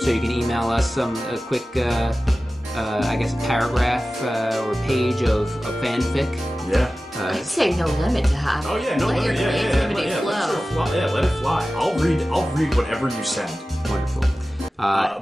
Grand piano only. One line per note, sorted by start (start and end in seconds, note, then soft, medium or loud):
0.01 2.97 C4 medium
0.01 2.98 F4 medium
0.05 2.99 G4 medium
0.05 3.00 A#4 medium
2.99 5.95 C4 medium
2.99 5.96 D4 medium
2.99 5.97 F4 medium
3.04 5.97 A5 loud
5.97 8.93 C4 medium
5.97 8.94 F4 medium
6.01 8.95 G4 medium
6.01 8.96 A#4 medium
8.96 11.92 C4 medium
8.96 11.93 D4 medium
8.96 11.94 F4 medium
9.02 11.95 A5 medium
11.95 14.54 C4 medium
11.95 14.55 F4 medium
11.95 14.56 G4 medium
12.01 14.57 A#4 medium
14.59 14.68 C4 medium
14.59 14.68 F4 medium
14.59 14.68 G4 medium
14.59 14.68 A#4 medium